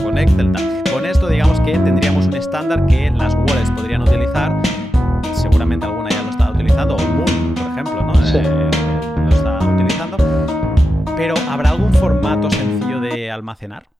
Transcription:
0.00 E4
0.13 F#1
0.27 F#2, kick, closed hi-hat
0.57 E4, snare, closed hi-hat
0.86 C#4, snare, closed hi-hat
1.15 kick, closed hi-hat
1.29 A#1
1.44 D#4, kick, snare, closed hi-hat
1.73 F#2 E4, closed hi-hat
2.02 F#2, snare, closed hi-hat
2.31 C#4, closed hi-hat
2.61 E4, closed hi-hat
2.76 F#1
2.90 E1, kick, closed hi-hat
3.19 D#4, closed hi-hat
3.48 B3, snare, closed hi-hat
3.77 closed hi-hat
3.92 E1
4.06 C#4, kick, closed hi-hat
4.35 G#1 D#4, closed hi-hat
4.64 snare, closed hi-hat
4.94 E1 B3, kick, closed hi-hat
5.23 D#4, snare, closed hi-hat
5.37 E1
5.52 E2, kick, closed hi-hat
5.81 D#4, closed hi-hat
6.10 B3, snare, closed hi-hat
6.39 kick, closed hi-hat
6.54 G#1
6.68 C#4, kick, closed hi-hat
6.98 E2 D#4, snare, closed hi-hat
7.27 E2, snare, closed hi-hat
7.56 B3, snare, closed hi-hat
7.85 D#4, closed hi-hat
8.00 G#1
8.14 D#2, kick, closed hi-hat
8.44 C#4, closed hi-hat
8.72 A#3, snare, closed hi-hat
9.02 closed hi-hat
9.17 D#2
9.31 C#4, kick, snare, closed hi-hat
9.60 F#2 D#4, closed hi-hat
9.89 snare, closed hi-hat
10.19 D#2 C#4, kick, closed hi-hat
10.48 D#4, closed hi-hat
10.63 A1
10.77 G#1, kick, closed hi-hat
11.06 D#4, closed hi-hat
11.36 B3, snare, closed hi-hat
11.64 kick, snare, closed hi-hat
11.78 B1
11.94 C#4, kick, closed hi-hat
12.23 G#2 D#4, closed hi-hat
12.52 G#2, snare, closed hi-hat
12.81 B3, closed hi-hat
13.10 D#4, closed hi-hat

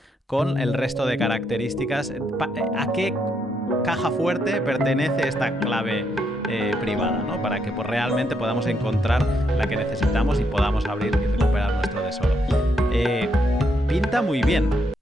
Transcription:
0.38 C#3 G#3 C#4 G#4 E5
0.68 C#5
0.83 B4
0.95 C#5
1.20 G#2 G#3 B3 D#4 A#4 A#5
1.24 B4
1.50 A#4
1.78 F#4
2.21 G#4
2.33 A#4
2.57 A#2 A#3 C#4 F#4 A#4 C#5 E5
2.62 F#5
2.88 C#5
3.03 A#4
3.16 C#5
3.67 B2 F#3 B3 C#4 D#4 F#4 B4 C#5
3.72 D#5
3.98 F#4
4.41 G#4
4.53 B4
4.79 C#3 G#3 C#4 G#4 E5
5.08 C#5
5.23 B4, cross-stick
5.36 C#5
5.60 G#2 G#3 B3 D#4 A#4 A#5, cross-stick
5.65 B4
5.91 A#4
6.17 F#4, cross-stick
6.45 cross-stick
6.60 G#4 A#4 F#5
6.73 A#4 B4 G#5, cross-stick
6.88 F#4 D#5
6.98 A#2 A#3 C#4 F#4 A#4 C#5
7.03 F#5
8.08 B2 B3 D#4 B4 C#5
8.13 D#5
8.65 high tom
8.80 mid tom
8.93 mid tom
9.08 floor tom
9.19 C#2 C#3 C#4 G#4 D#5, kick, low conga
9.28 E5
9.49 B4
9.63 cross-stick, high conga
9.76 C#5
10.00 G#1 G#3 D#4 A#4, kick, cross-stick, low conga
10.05 B4
10.31 G#4, low conga
10.58 G#1 F#4, kick, cross-stick, high conga
10.85 cross-stick
11.01 G#4, high conga
11.13 G#1 B4, kick, cross-stick, high conga
11.38 A#1 A#3 G#4 A#4 C#5, kick, low conga
11.43 F#5
11.69 A#4
11.84 cross-stick, high conga
11.96 C#5
12.23 F#1 A#4, kick, low conga
12.48 B1 B3 F#4 G#4 C#5, kick, low conga
12.53 D#5
12.78 B1 F#4 D#5, kick, cross-stick, high conga
13.05 F#5, cross-stick
13.21 G#4, high conga
13.33 B1 B4 G#5, high conga
13.59 C#2 C#3 C#4 G#4 E5, kick, low conga
13.89 B4
14.04 cross-stick, high conga
14.16 C#5
14.41 G#1 G#3 D#4 A#4, kick, cross-stick, low conga
14.46 B4
14.71 G#4, low conga

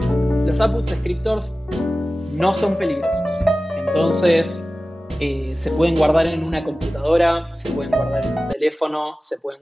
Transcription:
0.00 B1 F#3 A3, brush sweep, snare
0.06 C#4 A4
0.10 D4
0.30 D4
0.87 snare, hi-hat pedal
1.68 E2 F#4, brush sweep, snare
1.72 G#3 B3
1.79 D4
2.40 C#5
2.56 snare, hi-hat pedal
2.63 D5
2.82 C#5
3.03 E5
3.12 F2
3.25 D5
3.40 F#2, brush sweep
3.47 D#5
3.70 D5
3.87 C#5
3.94 F#3 G#3
4.01 A#3 C#4
4.10 A#4
4.25 snare, hi-hat pedal
5.10 C#2, brush sweep, snare
5.68 A#3 C#4 D#4 A#4
5.95 F#4, snare, hi-hat pedal
6.24 F2 F4
6.52 E2 D#4
6.81 A1, brush sweep, snare
7.65 E3 G3 B3, snare, hi-hat pedal
7.70 C#4
7.93 B1 D#5
8.13 E5
8.22 A#1 G3 A3 B3, snare
8.37 F#5
8.50 brush sweep, snare

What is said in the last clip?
los output scriptors no son peligrosos. Entonces, eh, se pueden guardar en una computadora, se pueden guardar en un teléfono, se pueden